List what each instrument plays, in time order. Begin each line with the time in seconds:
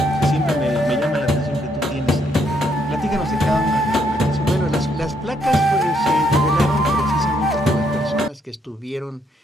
Already playing: cello section D2, ney G5
0.22 riq, darbuka dum, frame drum
0.37 ney D5
0.49 riq, darbuka tek, frame drum
0.75 riq, darbuka tek
0.89 darbuka ka
1.02 riq, darbuka tek
1.15 riq, darbuka ka
1.28 cello section D2, riq, darbuka dum, frame drum
1.55 riq, darbuka ka
1.82 riq, darbuka tek, frame drum
1.96 darbuka ka
2.08 riq, darbuka dum, frame drum
2.34 riq, frame drum, darbuka dum
2.46 ney A#5
2.61 riq, darbuka tek, frame drum
2.72 ney A5
3.00 ney G5
3.26 ney A5
3.40 riq, frame drum, darbuka dum
3.67 riq, darbuka ka
3.94 riq, darbuka tek, frame drum
4.08 darbuka ka
4.20 riq, darbuka dum, frame drum
4.47 riq, frame drum, darbuka dum
4.73 riq, darbuka tek, frame drum
5.42 ney G5
5.53 cello section D2, riq, darbuka dum, frame drum
5.80 ney A5, darbuka ka
5.95 ney A#5
6.06 riq, darbuka tek, frame drum
6.19 darbuka ka
6.32 riq, darbuka dum, frame drum
6.36 ney C6
6.48 ney D6
6.59 ney C6, riq, darbuka dum, frame drum
6.64 ney A#5
6.78 ney C6
6.85 riq, darbuka tek, frame drum
6.89 ney D6
6.99 ney C6
7.10 ney A#5
7.22 ney A5
7.40 ney G5
7.53 ney D5
7.66 riq, darbuka dum, frame drum
7.80 darbuka ka
7.92 riq, darbuka ka
8.19 riq, darbuka tek, frame drum